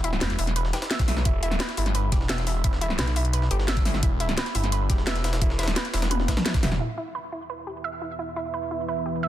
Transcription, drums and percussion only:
0.04 closed hi-hat
0.13 snare
0.21 snare, closed hi-hat
0.30 closed hi-hat
0.39 closed hi-hat, open hi-hat
0.47 snare, closed hi-hat
0.56 closed hi-hat
0.65 snare
0.73 snare, closed hi-hat
0.82 snare, closed hi-hat
0.91 snare, closed hi-hat
0.99 kick, snare, closed hi-hat
1.08 snare, closed hi-hat, open hi-hat
1.17 snare
1.25 kick, closed hi-hat
1.43 closed hi-hat
1.51 snare, closed hi-hat
1.60 snare, closed hi-hat
1.69 snare, closed hi-hat
1.77 closed hi-hat, open hi-hat
1.86 snare, closed hi-hat
1.95 closed hi-hat
2.12 kick, snare, closed hi-hat
2.21 snare
2.29 snare, closed hi-hat
2.38 snare, closed hi-hat
2.47 snare, closed hi-hat, open hi-hat
2.64 kick, closed hi-hat
2.73 snare
2.81 closed hi-hat
2.90 snare
2.99 snare, closed hi-hat
3.07 closed hi-hat
3.16 closed hi-hat, open hi-hat
3.25 closed hi-hat
3.33 closed hi-hat
3.42 snare
3.51 closed hi-hat
3.60 snare
3.68 snare, closed hi-hat
3.77 kick, closed hi-hat
3.85 snare, closed hi-hat, open hi-hat
3.94 snare
4.03 kick, closed hi-hat
4.20 closed hi-hat
4.29 snare, closed hi-hat
4.37 snare, closed hi-hat
4.46 snare, closed hi-hat
4.55 closed hi-hat, open hi-hat
4.64 snare, closed hi-hat
4.72 closed hi-hat
4.90 kick, snare, closed hi-hat
4.98 snare
5.07 snare, closed hi-hat
5.16 snare, closed hi-hat
5.24 snare, closed hi-hat, open hi-hat
5.33 snare, closed hi-hat
5.42 kick, closed hi-hat
5.50 snare
5.59 snare, closed hi-hat
5.63 snare, closed hi-hat
5.68 snare, closed hi-hat
5.76 snare, closed hi-hat
5.85 closed hi-hat
5.94 snare, closed hi-hat, open hi-hat
6.02 snare, closed hi-hat
6.11 closed hi-hat, high tom
6.20 snare, high tom
6.28 kick, snare, closed hi-hat
6.37 snare, closed hi-hat, mid tom
6.46 snare, closed hi-hat, mid tom
6.54 kick, snare, closed hi-hat
6.63 snare, closed hi-hat, mid tom, open hi-hat
6.72 snare, mid tom

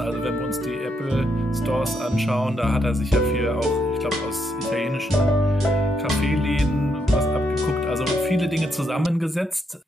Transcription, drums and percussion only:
3.12 kick, closed hi-hat
3.62 closed hi-hat
4.11 cross-stick, closed hi-hat
4.61 closed hi-hat
5.11 closed hi-hat
5.60 closed hi-hat
6.09 cross-stick, closed hi-hat
6.59 kick, closed hi-hat
7.08 kick, closed hi-hat
7.57 closed hi-hat
8.07 cross-stick, closed hi-hat
8.57 closed hi-hat

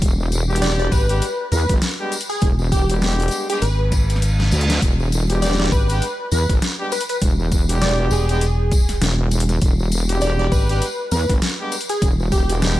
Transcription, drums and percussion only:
0.02 kick, closed hi-hat, tambourine
0.20 tambourine
0.32 closed hi-hat, tambourine
0.50 tambourine
0.56 closed hi-hat
0.62 snare, closed hi-hat, tambourine
0.92 kick, tambourine
1.09 closed hi-hat, tambourine
1.22 closed hi-hat, tambourine
1.52 closed hi-hat, tambourine
1.69 kick, snare, closed hi-hat, tambourine
1.82 snare, closed hi-hat, tambourine
2.12 closed hi-hat, tambourine
2.21 closed hi-hat
2.30 tambourine
2.41 kick, closed hi-hat, tambourine
2.59 tambourine
2.72 kick, closed hi-hat, tambourine
2.90 closed hi-hat, tambourine
3.02 snare, closed hi-hat, tambourine
3.08 closed hi-hat
3.12 closed hi-hat
3.20 closed hi-hat
3.22 closed hi-hat
3.28 closed hi-hat, tambourine
3.32 closed hi-hat
3.50 closed hi-hat, tambourine
3.62 closed hi-hat, tambourine
3.92 kick, closed hi-hat, tambourine
4.10 closed hi-hat, tambourine
4.16 snare
4.22 closed hi-hat, tambourine
4.40 snare, tambourine
4.51 closed hi-hat, tambourine
4.61 closed hi-hat
4.70 snare, closed hi-hat, tambourine
4.82 kick, closed hi-hat, tambourine
5.00 tambourine
5.12 closed hi-hat, tambourine
5.30 closed hi-hat, tambourine
5.42 snare, closed hi-hat, tambourine
5.51 snare
5.60 snare
5.66 snare
5.72 kick, tambourine
5.89 closed hi-hat, tambourine
6.02 closed hi-hat, tambourine
6.31 closed hi-hat, tambourine
6.49 kick, snare, closed hi-hat, tambourine
6.62 snare, closed hi-hat, tambourine
6.92 closed hi-hat, tambourine
7.01 closed hi-hat
7.09 closed hi-hat, tambourine
7.22 kick, closed hi-hat, tambourine
7.40 tambourine
7.52 kick, closed hi-hat, tambourine
7.69 closed hi-hat, tambourine
7.82 snare, closed hi-hat, tambourine
8.11 tambourine
8.29 closed hi-hat, tambourine
8.41 closed hi-hat, tambourine
8.72 kick, closed hi-hat, tambourine
8.89 snare, closed hi-hat, tambourine
9.02 snare, closed hi-hat, tambourine
9.31 closed hi-hat, tambourine
9.40 closed hi-hat
9.49 snare, closed hi-hat, tambourine
9.62 kick, closed hi-hat, tambourine
9.79 tambourine
9.92 closed hi-hat, tambourine
10.09 closed hi-hat, tambourine
10.21 closed hi-hat, tambourine
10.52 kick, tambourine
10.69 closed hi-hat, tambourine
10.82 closed hi-hat, tambourine
11.11 closed hi-hat, tambourine
11.29 kick, snare, closed hi-hat, tambourine
11.42 snare, closed hi-hat, tambourine
11.72 closed hi-hat, tambourine
11.81 closed hi-hat
11.89 closed hi-hat, tambourine
12.02 kick, closed hi-hat, tambourine
12.20 tambourine
12.32 kick, closed hi-hat, tambourine
12.49 closed hi-hat, tambourine
12.62 snare, closed hi-hat, tambourine

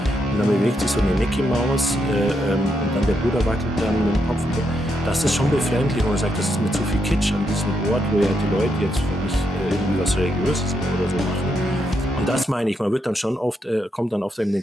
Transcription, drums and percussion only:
0.05 kick, closed hi-hat
0.43 closed hi-hat
0.81 snare, closed hi-hat
0.99 kick
1.17 kick, closed hi-hat
1.55 closed hi-hat
1.92 closed hi-hat
2.29 snare, closed hi-hat
2.66 closed hi-hat
3.03 kick, closed hi-hat
3.40 kick, closed hi-hat
3.77 snare, closed hi-hat
4.15 kick, closed hi-hat
4.53 closed hi-hat
4.89 closed hi-hat
5.26 snare, closed hi-hat
5.63 closed hi-hat
6.00 kick, closed hi-hat
6.38 closed hi-hat
6.74 snare, closed hi-hat
6.93 kick
7.11 kick, closed hi-hat
7.48 closed hi-hat
7.85 closed hi-hat
8.22 snare, closed hi-hat
8.60 closed hi-hat
8.96 kick, closed hi-hat
9.34 kick, closed hi-hat
9.71 snare, closed hi-hat
10.08 kick, closed hi-hat
10.46 closed hi-hat
10.82 closed hi-hat
11.19 snare, closed hi-hat
11.56 closed hi-hat
11.92 kick, closed hi-hat
12.30 closed hi-hat

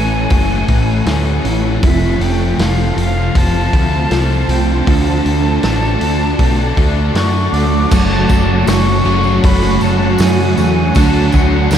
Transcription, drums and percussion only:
0.30 kick, open hi-hat
0.68 kick, open hi-hat
1.06 snare, open hi-hat
1.45 open hi-hat
1.83 kick, open hi-hat
2.21 open hi-hat
2.59 snare, open hi-hat
2.98 open hi-hat
3.35 kick, open hi-hat
3.73 kick, open hi-hat
4.11 snare, open hi-hat
4.49 open hi-hat
4.87 kick, open hi-hat
5.26 open hi-hat
5.63 snare, open hi-hat
6.01 open hi-hat
6.39 kick, open hi-hat
6.77 kick, open hi-hat
7.15 snare, open hi-hat
7.54 open hi-hat
7.91 kick, crash, tambourine
8.11 tambourine
8.29 kick, tambourine
8.67 snare, open hi-hat, tambourine
8.85 tambourine
9.05 tambourine
9.23 tambourine
9.44 kick, open hi-hat
9.62 tambourine
9.81 tambourine
10.18 snare, open hi-hat, tambourine
10.37 tambourine
10.57 tambourine
10.95 kick, open hi-hat, tambourine
11.14 tambourine
11.32 kick, tambourine
11.71 snare, open hi-hat, tambourine

